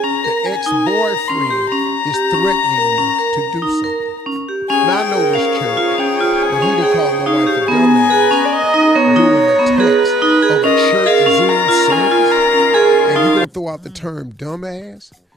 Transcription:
0.04 vibraphone C#4, violin A#5
0.24 vibraphone A#4
0.46 violin G#5
0.66 vibraphone D#4
0.86 vibraphone A#4, violin A#5
1.28 vibraphone C#4, violin C6
1.50 vibraphone G4
1.70 vibraphone C#4, violin A#5
2.14 vibraphone G4
2.34 vibraphone C#4
2.78 vibraphone A#4
2.98 vibraphone C#4
3.19 vibraphone A#4
3.62 vibraphone D#4
3.84 vibraphone A#4
4.26 vibraphone C#4
4.48 vibraphone G4
4.69 woodwind section F3 D#4 C#5, vibraphone C#4, viola G#4, violin G#5
4.93 violin G5
5.12 vibraphone G#4, viola A#4
5.34 vibraphone C#4, violin F5
5.56 viola G#4
5.77 vibraphone F4
5.98 vibraphone C#4, violin G5
6.20 vibraphone F4
6.42 violin G#5
6.62 vibraphone C#4
6.82 vibraphone G#4, violin G5
7.26 vibraphone D#4, violin F5
7.47 vibraphone G4
7.68 woodwind section G#3 B3 A#5, vibraphone B3, viola G#4, violin G#5
8.10 vibraphone G#4, viola B4
8.31 vibraphone C#4
8.45 viola D5
8.53 viola D#5
8.74 vibraphone D#4
8.95 vibraphone B3, viola C#5
9.16 vibraphone D#4
9.59 vibraphone B3
9.79 vibraphone G#4, viola B4
10.22 vibraphone D#4
10.42 vibraphone G#4
10.62 woodwind section D#3 C#4 F4, vibraphone C#4, viola A#4, violin D#5
11.06 vibraphone G#4, violin F5
11.26 vibraphone C#4
11.49 violin A#5
11.68 vibraphone F4
11.90 vibraphone C#4, violin G#5
12.11 vibraphone F4
12.32 violin A#5
12.53 vibraphone C#4
12.74 vibraphone G#4, violin G#5
13.16 vibraphone D#4, violin F5
13.37 vibraphone G4

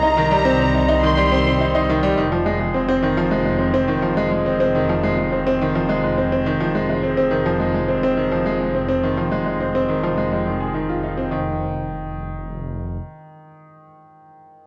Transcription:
Already playing: detuned saw bass C2, violin section A#5
0.03 grand piano D#4
0.17 grand piano D#3
0.31 grand piano G3
0.45 grand piano C4
0.60 grand piano C4
0.74 grand piano D#4
0.88 grand piano D#4
1.02 grand piano D#3, violin section C6
1.17 grand piano G3
1.32 grand piano C4
1.46 grand piano C4
1.60 grand piano D#4
1.75 grand piano D#4
1.90 grand piano D#3
2.03 grand piano G3
2.17 detuned saw bass F1, grand piano D#3
2.32 grand piano F3
2.46 grand piano G#3
2.60 grand piano G#3
2.74 grand piano C4
2.88 grand piano C4
3.02 grand piano D#3
3.17 grand piano F3
3.31 grand piano G#3
3.45 grand piano G#3
3.59 grand piano C4
3.74 grand piano C4
3.88 grand piano D#3
4.02 grand piano F3
4.17 grand piano G#3
4.32 grand piano G#3
4.46 grand piano C4
4.60 grand piano C4
4.75 grand piano D#3
4.89 grand piano F3
5.03 grand piano G#3
5.18 grand piano G#3
5.32 grand piano C4
5.47 grand piano C4
5.61 grand piano D#3
5.75 grand piano F3
5.89 grand piano G#3
6.03 grand piano G#3
6.18 grand piano C4
6.32 grand piano C4
6.46 grand piano D#3
6.60 grand piano F3
6.75 grand piano G#3
6.89 grand piano G#3
7.03 grand piano C4
7.17 grand piano C4
7.31 grand piano D#3
7.46 grand piano F3
7.60 grand piano G#3
7.74 grand piano G#3
7.88 grand piano C4
8.03 grand piano C4
8.17 grand piano D#3
8.32 grand piano F3
8.46 grand piano G#3
8.60 grand piano G#3
8.75 grand piano C4
8.89 grand piano C4
9.03 grand piano D#3
9.18 grand piano F3
9.32 grand piano G#3
9.46 grand piano G#3
9.60 grand piano C4
9.75 grand piano C4
9.89 grand piano D#3
10.03 grand piano F3
10.17 grand piano G#3
10.32 grand piano G#3
10.46 grand piano D#3
10.60 grand piano G#4
10.74 grand piano D#3
10.89 grand piano F4
11.03 grand piano D#4
11.18 grand piano C4
11.31 detuned saw bass F1, grand piano D#3

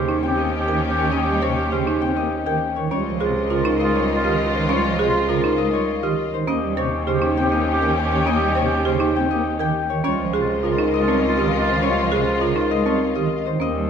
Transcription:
Already playing: cello D#2, string section C#4 G4, marimba G4, clarinet G4, harp A#4 C5 C#5 D#5
0.09 marimba D#4
0.23 pipe organ C4, harp G5
0.27 clarinet G4
0.38 pipe organ A#3, harp D#5
0.58 clarinet G4
0.68 pipe organ D#3, marimba A#4, harp G5
0.90 clarinet G4
0.98 pipe organ D#3, harp C#5
1.11 marimba C#4, harp D#5
1.20 clarinet G4
1.28 pipe organ G3
1.42 pipe organ C3, marimba C5, harp C#5
1.52 clarinet G4
1.72 pipe organ C#3, marimba G4, harp C5
1.83 marimba D#4, clarinet G4
2.02 pipe organ C4, harp G5
2.14 pipe organ A#3, clarinet G4, harp D#5
2.45 pipe organ D#3, clarinet G4, marimba A#4, harp G5
2.76 pipe organ D#3, harp C#5
2.91 cello C#2, pipe organ G3, marimba C#4, string section F4 D#5, clarinet F4, harp C#5
3.07 pipe organ F3
3.20 pipe organ C3, clarinet F4, marimba G#4, harp C5
3.50 pipe organ C#3, marimba F4, clarinet F4, harp A#4
3.65 marimba D#4
3.80 pipe organ G#3, clarinet F4, harp D#5
3.95 pipe organ G3, harp C#5
4.15 clarinet F4
4.24 pipe organ D#3, marimba G4, harp D#5
4.45 clarinet F4
4.54 pipe organ D#3, harp C5
4.69 pipe organ G3, marimba C#4, harp C#5
4.76 clarinet F4
4.84 pipe organ F3
4.99 pipe organ C3, marimba G#4, harp C5
5.07 clarinet F4
5.29 pipe organ C#3, marimba F4, harp A#4
5.39 clarinet F4
5.44 marimba D#4
5.58 pipe organ G#3, harp D#5
5.70 pipe organ G3, clarinet F4, harp C#5
6.00 pipe organ D#3, clarinet F4, marimba G4, harp D#5
6.32 pipe organ D#3, harp C5
6.47 cello D#2, pipe organ A#3, marimba C#4, string section C#4 G4, clarinet G4, harp D#5
6.63 pipe organ G3
6.77 pipe organ C3, clarinet G4, marimba C5, harp C#5
7.07 pipe organ C#3, marimba G4, clarinet G4, harp C5
7.22 marimba D#4
7.37 pipe organ C4, clarinet G4, harp G5
7.52 pipe organ A#3, harp D#5
7.72 clarinet G4
7.81 pipe organ D#3, marimba A#4, harp G5
8.03 clarinet G4
8.10 pipe organ D#3, harp C#5
8.26 pipe organ A#3, marimba C#4, harp D#5
8.34 clarinet G4
8.41 pipe organ G3
8.55 pipe organ C3, marimba C5, harp C#5
8.65 clarinet G4
8.85 pipe organ C#3, marimba G4, harp C5
8.96 marimba D#4, clarinet G4
9.16 pipe organ C4, harp G5
9.27 pipe organ A#3, clarinet G4, harp D#5
9.58 pipe organ D#3, clarinet G4, marimba A#4, harp G5
9.90 pipe organ D#3, harp C#5
10.04 cello C#2, pipe organ G3, marimba C#4, clarinet F4, string section F4 D#5, harp C#5
10.20 pipe organ F3
10.33 pipe organ C3, clarinet F4, marimba G#4, harp C5
10.63 pipe organ C#3, marimba F4, clarinet F4, harp A#4
10.78 marimba D#4
10.94 pipe organ G#3, clarinet F4, harp D#5
11.08 pipe organ G3, marimba C4, harp C#5
11.28 clarinet F4
11.37 pipe organ D#3, marimba G4, harp D#5
11.58 clarinet F4
11.68 pipe organ D#3, harp C5
11.82 pipe organ G3, marimba C#4, harp C#5
11.89 clarinet F4
11.98 pipe organ F3
12.12 pipe organ C3, marimba G#4, harp C5
12.20 clarinet F4
12.41 pipe organ C#3, marimba F4, harp A#4
12.52 clarinet F4
12.56 marimba D#4
12.71 pipe organ G#3, harp D#5
12.83 marimba C4, clarinet F4, harp C#5
12.87 pipe organ G3
13.14 pipe organ D#3, clarinet F4, marimba G4, harp D#5
13.46 pipe organ D#3, harp C5
13.60 cello D#2, pipe organ A#3, marimba C#4, string section C#4 G4, clarinet G4, harp D#5
13.76 pipe organ G3

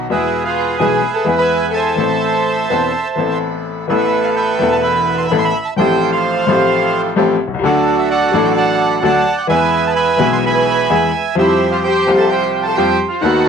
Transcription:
0.09 upright piano E2 B2 G#3 B3 G#4, bandoneon B3 G#4 B4 E5, violin section E4
0.44 violin section F4, bandoneon G#4 B4 F5
0.78 upright piano B1 B2 E3 G#3 B3 G#4, bandoneon B3 E4 G#4 B4 E5 G#5, violin section G#4
1.14 violin section A4, bandoneon A5
1.24 upright piano E2 E3 G#3 B3 G#4, bandoneon B3 E4 G#4
1.37 violin section B4, bandoneon B5
1.41 bandoneon E5 G#5
1.71 violin section A4, bandoneon A5
1.76 bandoneon C5 E5
1.96 upright piano A1 A2 E3 A3 C4, bandoneon A4 C5
2.00 upright piano A4
2.69 upright piano E1 E2 E3 B3 C4 A4, bandoneon C4 A4 B4
3.16 upright piano A1 A2 E3 B3 C4, bandoneon A4 B4
3.20 upright piano A4
3.88 upright piano A1 A2 E3 A3 B3, bandoneon E4 A4 B4 E5
3.92 upright piano A4
4.24 bandoneon F5
4.36 bandoneon B4 E5 G5
4.59 upright piano E1 E2 E3 A3 B3, bandoneon E4 A4 B4
4.63 upright piano A4
4.72 bandoneon A5
4.82 bandoneon E5 B5
5.18 bandoneon C6
5.28 upright piano A1 A2 E3 A4, bandoneon E4 A4 B4 B5
5.32 upright piano A3 B3
5.38 bandoneon C6
5.45 bandoneon B5
5.65 bandoneon A5
5.77 upright piano A1 A2 F3 A3 C4 G4, bandoneon A3 F4 G4 A4 C5 G5
6.12 bandoneon C5 F5
6.46 upright piano A1 A2 F3 A3 C4 G4, bandoneon A3 F4 G4 A4
7.16 upright piano A1 A2 F3 A3 C4 G4, bandoneon A3 F4 G4 A4
7.48 upright piano B1
7.54 upright piano C2
7.59 upright piano C#2 F#3
7.63 upright piano D2 D3 A3 D4 A4, bandoneon D4 F#4 A4 D5
7.98 bandoneon E5
8.11 bandoneon A4 D5 F#5
8.32 upright piano A1 A2 F#3 A3 D4, bandoneon D4 F#4 A4
8.36 upright piano A4
8.45 bandoneon G5
8.56 bandoneon D5 F#5 A5
8.91 bandoneon B5
9.01 upright piano D2 D3 F#3 A3 D4 A4, bandoneon D4 F#4 A4 D5 F#5 A5
9.38 bandoneon G5
9.47 upright piano E2 E3 G#3 B3, bandoneon B3 E4 G#4 B4 E5 G#5
9.51 upright piano G#4
9.87 bandoneon A5
9.96 bandoneon E5 G#5 B5
10.17 upright piano B1 B2 E3 G#3 B3, bandoneon B3 E4 G#4
10.21 upright piano G#4
10.33 bandoneon C6
10.44 violin section B4, bandoneon E5 G#5 B5
10.90 upright piano E2 E3 G#3 B3 G#4, bandoneon B3 E4 G#4
11.35 upright piano F2 F3 G3 C4 G4, bandoneon F3 C4 G4 C5 E5, violin section E4
11.71 violin section F4, bandoneon F5
11.84 violin section G4, bandoneon C5 G5
12.06 upright piano C2 C3 F3 G3 C4 G4, bandoneon C4 F4 G4
12.18 violin section A4, bandoneon A5
12.29 violin section G4, bandoneon C5 G5
12.63 violin section A4, bandoneon A5
12.75 upright piano F2 F3 G3 C4 G4, bandoneon C4 F4 G4 C5 G5, violin section G4
13.08 violin section F4, bandoneon F5
13.21 upright piano D#2 D#3 A3 B3, bandoneon D#3 B3 D#4 A4 B4 F#5, violin section F#4
13.26 upright piano F#4

